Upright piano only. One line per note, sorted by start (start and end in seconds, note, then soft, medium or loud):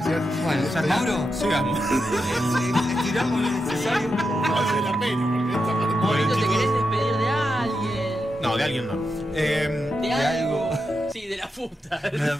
0.05 2.71 G#1 medium
0.05 2.71 G#2 medium
0.51 2.26 F#3 medium
0.96 2.72 B3 soft
1.41 2.72 D4 medium
2.75 5.49 E1 medium
2.75 5.49 E2 medium
3.21 5.02 B2 medium
3.66 5.49 D3 medium
4.12 5.49 G#3 medium
5.54 8.40 A1 medium
5.54 8.40 A2 medium
6.03 7.92 E3 medium
6.51 8.40 A3 soft
6.98 8.40 C#4 medium
8.44 11.12 A2 soft
8.92 10.84 E3 soft
9.42 11.12 A3 soft
9.91 11.12 B3 soft
10.88 11.12 E4 soft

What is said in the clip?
ya- Bueno, ya Mauro, Llegamos. eh, estiramos lo necesario. vale la pena porque esta parte. Maurito, ¿te chicos. querés despedir de alguien? No, de alguien no. Eh, ¿De, De algo? algo. Sí, de la puta.